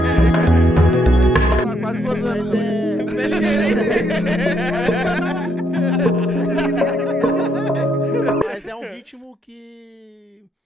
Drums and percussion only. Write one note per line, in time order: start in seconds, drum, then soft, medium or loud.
0.05 closed hi-hat soft
0.07 closed hi-hat soft
0.11 closed hi-hat soft
0.13 closed hi-hat soft
0.16 closed hi-hat soft
0.34 closed hi-hat soft
0.34 high bongo medium
0.47 closed hi-hat medium
0.77 low conga medium
0.93 closed hi-hat medium
1.06 closed hi-hat medium
1.23 closed hi-hat soft
1.36 cross-stick loud
1.36 low conga loud
1.44 closed hi-hat medium
1.52 high bongo medium
1.59 high bongo soft
1.65 high bongo soft
1.73 high bongo soft
2.11 high bongo medium
2.53 cross-stick loud
2.70 high bongo soft
2.99 high bongo medium
3.58 high bongo medium
3.71 cross-stick soft
3.76 cross-stick medium
3.81 cross-stick medium
3.87 cross-stick medium
3.90 cross-stick medium
3.96 cross-stick medium
4.46 high bongo medium
4.88 cross-stick loud
5.05 high bongo soft
6.06 cross-stick loud
6.81 high bongo medium
7.23 cross-stick loud
7.40 high bongo soft
7.69 high bongo medium
8.28 high bongo medium